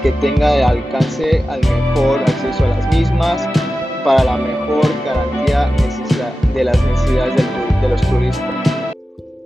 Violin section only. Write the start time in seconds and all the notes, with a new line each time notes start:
Already playing: C5 C6
0.23 D5 D6
1.62 D5 D6
2.14 E5 E6
2.28 G4 G5
2.78 G4 G5
3.23 E5 E6
4.19 D5 D6
4.82 C5 C6
5.34 D5 D6
6.75 D5 D6
7.25 E5 E6
7.38 G4 G5
7.89 G4 G5
8.32 E5 E6